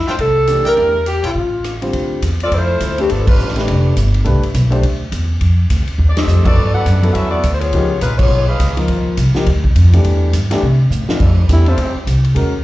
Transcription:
0.07 trumpet section F4 A4 E5 G5, saxophone section C5, muted upright bass stroke, snare
0.18 upright bass C2, saxophone section A4, kick, ride
0.47 grand piano E3 A3 D4 G4, cross-stick, hi-hat pedal, ride
0.65 trumpet section E4 A#4 D5 G5, saxophone section A#4, muted upright bass stroke, ride
0.76 upright bass E2, grand piano E3 A3 D4 G4, trumpet section E4 A#4 D5 G5, kick, ride
1.06 saxophone section G4, hi-hat pedal, ride
1.23 upright bass A#1, trumpet section F4 A4 C#5 G5, saxophone section F4, ride
1.35 upright bass A1, kick
1.64 cross-stick, hi-hat pedal, ride
1.82 grand piano D3 G3 C4 F4 C5, ride
1.93 upright bass D2, kick, ride
2.22 upright bass E2, kick, hi-hat pedal, ride
2.40 saxophone section C4 F4 A4 D5, ride
2.51 upright bass F2, saxophone section A3 E4 C5, kick, ride
2.55 saxophone section F4
2.80 upright bass D2, kick, hi-hat pedal, ride
2.98 saxophone section E3 A3 C4 G4, grand piano A3 D4 G4 B4, ride
3.10 upright bass G1, saxophone section F3 B3 D4 A4, kick, ride
3.27 saxophone section G3 D4 F4 B4, kick, crash
3.37 upright bass A1, hi-hat pedal
3.48 snare
3.56 grand piano A3 D4 G4 B4, snare, ride
3.68 upright bass F1, kick, ride
3.96 upright bass G1, kick, hi-hat pedal, ride
4.14 ride
4.24 upright bass C2, grand piano A3 D4 G4 B4, kick, ride
4.42 muted upright bass stroke, ride
4.54 upright bass B1, kick, hi-hat pedal, ride
4.70 grand piano A3 D4 G4 C5, ride
4.83 upright bass D2, kick, ride
5.12 upright bass E2, kick, hi-hat pedal, ride
5.41 upright bass F2, kick, ride
5.70 upright bass D2, kick, hi-hat pedal, ride
5.87 muted upright bass stroke, ride
5.98 upright bass D#2
6.09 saxophone section D5
6.17 saxophone section C4 G4 A4 D#5, snare, ride
6.27 upright bass F2, hi-hat pedal
6.45 grand piano F#3 B3 E4 A4, saxophone section B3 F#4 A4 D5, kick, crash
6.57 upright bass G2, kick
6.75 saxophone section D4 A4 B4 F#5
6.86 upright bass F#2, kick, hi-hat pedal, ride
7.02 grand piano F#3 B3 E4 A4, ride
7.13 upright bass E2, saxophone section C#4 F#4 A4 E5, kick, ride
7.31 saxophone section B3 F#4 A4 D5
7.43 upright bass D2, kick, hi-hat pedal, ride
7.54 saxophone section C5
7.59 saxophone section B3 F4 G#4 C#5, ride
7.73 upright bass C#2, grand piano F3 A#3 D#4 G4, kick, ride
8.01 upright bass A#1, saxophone section G#3 D#4 F4 B4, kick, hi-hat pedal, ride
8.18 saxophone section B3 F4 G#4 C#5, kick, crash
8.29 upright bass B1
8.48 saxophone section D#4 G#4 B4 F5
8.59 upright bass C#2, kick, hi-hat pedal, ride
8.77 grand piano F3 A#3 D#4 F4, ride
8.88 upright bass D#2, kick, ride
9.06 muted upright bass stroke
9.17 upright bass C2, kick, hi-hat pedal, ride
9.35 grand piano F3 A#3 D#4 G4, muted upright bass stroke, snare
9.46 upright bass D2, kick, ride
9.64 kick
9.75 upright bass F2, kick, hi-hat pedal, ride
9.93 grand piano E3 A3 D4 G4, ride
10.04 upright bass E2, kick, ride
10.33 upright bass G2, kick, hi-hat pedal, ride
10.50 grand piano E3 A3 D4 G4, muted upright bass stroke, snare, ride
10.63 upright bass C3, kick
10.90 upright bass A2, hi-hat pedal
11.08 grand piano F2 E3 A3 D4 F4, muted upright bass stroke, snare
11.19 upright bass F2, trombone section G3 E4 F4 A4, kick, crash
11.49 upright bass E2, grand piano E3 A3 D4 G4, kick, hi-hat pedal, ride
11.53 tenor saxophone E4
11.65 trombone section G3 E4 F4 A4, tenor saxophone C4, ride
11.77 upright bass D2, kick, ride
11.95 muted upright bass stroke
12.06 upright bass C2, kick, hi-hat pedal, ride
12.24 ride
12.35 upright bass D#2, grand piano G#3 C#4 F#4 A#4, kick, ride

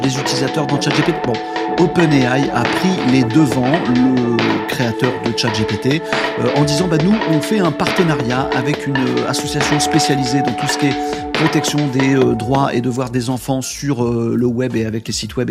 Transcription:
Already playing: wobble bass E1, analog synth pad E4 B4 F#5, synth texture A4 A5
0.04 kick, closed hi-hat
0.15 snare
0.26 cross-stick
0.37 wobble bass E1, closed hi-hat
0.47 closed hi-hat
0.69 wobble bass B1, kick, closed hi-hat
0.91 snare, closed hi-hat
1.02 cross-stick, closed hi-hat
1.24 kick
1.34 closed hi-hat
1.56 cross-stick, closed hi-hat
1.68 wobble bass D1
1.78 wobble bass E1, analog synth pad A4, kick, closed hi-hat
2.00 cross-stick
2.11 closed hi-hat
2.21 closed hi-hat
2.43 wobble bass B1, kick, closed hi-hat
2.65 snare, closed hi-hat
2.77 cross-stick, closed hi-hat
2.87 wobble bass E1
2.98 snare
3.08 closed hi-hat
3.30 closed hi-hat
3.52 kick, closed hi-hat
3.63 snare
3.74 cross-stick
3.85 wobble bass E1, closed hi-hat
3.95 closed hi-hat
4.17 wobble bass B1, kick, closed hi-hat
4.39 snare, closed hi-hat
4.50 cross-stick, closed hi-hat
4.72 kick
4.82 closed hi-hat
5.04 wobble bass A1, cross-stick, closed hi-hat
5.26 analog synth pad D4 E5, kick, closed hi-hat
5.47 cross-stick
5.59 closed hi-hat
5.69 closed hi-hat
5.91 kick, closed hi-hat
6.13 snare, closed hi-hat
6.24 cross-stick, closed hi-hat
6.46 snare
6.56 closed hi-hat
6.78 closed hi-hat
7.00 kick, closed hi-hat
7.11 snare
7.21 cross-stick
7.33 closed hi-hat
7.43 closed hi-hat
7.65 kick, closed hi-hat
7.87 snare, closed hi-hat
7.98 cross-stick, closed hi-hat
8.20 kick
8.30 closed hi-hat
8.52 cross-stick, closed hi-hat
8.73 analog synth pad F#5, kick, closed hi-hat
8.95 cross-stick
9.07 closed hi-hat
9.17 closed hi-hat
9.39 kick, closed hi-hat
9.61 snare, closed hi-hat
9.72 cross-stick, closed hi-hat
9.94 snare
10.04 closed hi-hat
10.26 closed hi-hat
10.48 kick, closed hi-hat
10.59 snare
10.69 cross-stick
10.81 closed hi-hat
10.91 closed hi-hat
11.13 kick, closed hi-hat
11.35 snare, closed hi-hat
11.46 cross-stick, closed hi-hat
11.68 kick
11.78 closed hi-hat
12.00 kick, cross-stick, closed hi-hat
12.22 wobble bass E1, kick
12.55 wobble bass E1, kick

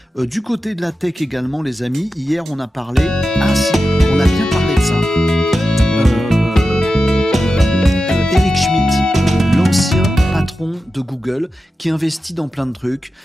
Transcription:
1.17 closed hi-hat
1.94 closed hi-hat
2.46 closed hi-hat
2.97 fingered electric bass F#1, clean electric guitar F#4, lead electric guitar C#5, kick, closed hi-hat
3.22 clean electric guitar E4, closed hi-hat
3.35 fingered electric bass C#2
3.48 clean electric guitar E4, closed hi-hat
3.74 fingered electric bass F#1, clean electric guitar E4, lead electric guitar A4, snare, closed hi-hat
4.00 clean electric guitar E4, kick, snare, closed hi-hat
4.12 fingered electric bass F#2
4.25 clean electric guitar C#4, lead electric guitar F#4, kick, closed hi-hat
4.51 fingered electric bass F#1, clean electric guitar E4, snare, closed hi-hat
4.77 fingered electric bass A1, clean electric guitar F#4, lead electric guitar G#4, kick, closed hi-hat
5.02 clean electric guitar E4, closed hi-hat
5.16 fingered electric bass E2
5.28 clean electric guitar E4, closed hi-hat
5.53 fingered electric bass A1, clean electric guitar E4, lead electric guitar C#5, snare, closed hi-hat
5.79 clean electric guitar E4, kick, closed hi-hat
5.92 fingered electric bass A2
6.05 clean electric guitar C#4, kick, closed hi-hat
6.30 fingered electric bass A1, clean electric guitar E4, closed hi-hat
6.56 fingered electric bass F#1, clean electric guitar F#4, lead electric guitar A4, kick, closed hi-hat
6.82 clean electric guitar E4, closed hi-hat
6.95 fingered electric bass C#2
7.08 clean electric guitar E4, closed hi-hat
7.33 fingered electric bass F#1, clean electric guitar E4, lead electric guitar B4, snare, closed hi-hat
7.58 clean electric guitar E4, lead electric guitar C#5, kick, snare, closed hi-hat
7.73 fingered electric bass F#2
7.83 clean electric guitar C#4, lead electric guitar C#5, kick, closed hi-hat
8.09 fingered electric bass F#1, clean electric guitar E4, lead electric guitar E5, closed hi-hat
8.36 fingered electric bass F#1, clean electric guitar F#4, lead electric guitar F#5, kick, closed hi-hat
8.63 clean electric guitar E4, closed hi-hat
8.77 fingered electric bass C#2
8.88 clean electric guitar E4, closed hi-hat
9.14 fingered electric bass F#1, clean electric guitar E4, snare
9.27 snare
9.40 clean electric guitar E4, high tom
9.52 fingered electric bass F#2, high tom
9.65 clean electric guitar C#4, mid tom
9.78 mid tom
9.91 fingered electric bass F#1, clean electric guitar E4, floor tom
10.04 floor tom
10.17 fingered electric bass F#1, clean electric guitar F#4, kick, crash

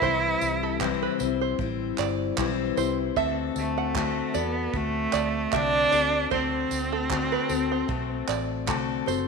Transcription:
Already playing: cello E4
0.02 fingered electric bass C2, steel-string acoustic guitar C3 E3 G3 C4 E4 C5, five-string banjo C5, kick
0.41 fingered electric bass C2, tambourine
0.63 five-string banjo A4
0.80 steel-string acoustic guitar C3 E3 G3 C4 E4 C5, kick, clap
1.02 five-string banjo B4
1.19 fingered electric bass C2, steel-string acoustic guitar G3 C4 E4 C5, tambourine
1.41 five-string banjo C5
1.59 fingered electric bass A1, steel-string acoustic guitar G3 C4 E4 C5, kick
1.98 fingered electric bass G1, five-string banjo D5, clap, tambourine
2.38 fingered electric bass B1, steel-string acoustic guitar E3 G3 C4 E4 C5, kick, clap
2.77 fingered electric bass C2, steel-string acoustic guitar G3 C4 E4 C5, five-string banjo C5, tambourine
3.16 fingered electric bass D2, steel-string acoustic guitar D3 A3 C4 F#4 A4, five-string banjo E5, kick
3.56 fingered electric bass D2, cello A3, tambourine
3.78 five-string banjo F#5
3.95 steel-string acoustic guitar D3 A3 C4 F#4 A4, kick, clap
4.34 fingered electric bass E2, cello B3, steel-string acoustic guitar F#4 A4, five-string banjo D5, tambourine
4.73 fingered electric bass D2, steel-string acoustic guitar A3 C4 F#4 A4, cello A3, kick
5.13 fingered electric bass D2, five-string banjo D5, clap, tambourine
5.52 fingered electric bass C2, steel-string acoustic guitar D3 A3 C4 F#4 A4, cello D4, five-string banjo E5, kick, clap
5.91 fingered electric bass D2, steel-string acoustic guitar C4 F#4 A4, five-string banjo D5, tambourine
6.30 fingered electric bass D2, steel-string acoustic guitar D3 A3 C4 F#4 A4, cello C4, five-string banjo C5, kick
6.71 fingered electric bass D2, tambourine
6.92 five-string banjo A4
7.10 steel-string acoustic guitar D3 A3 C4 F#4 A4, kick, clap
7.32 five-string banjo B4
7.49 fingered electric bass D2, steel-string acoustic guitar C4 F#4 A4, tambourine
7.72 five-string banjo C5
7.88 fingered electric bass B1, steel-string acoustic guitar A3 C4 F#4 A4, kick
8.28 fingered electric bass A1, five-string banjo D5, clap, tambourine
8.66 fingered electric bass C2, steel-string acoustic guitar D3 A3 C4 F#4 A4, kick, clap
9.06 fingered electric bass F#1, steel-string acoustic guitar C4 F#4 A4, five-string banjo C5, tambourine

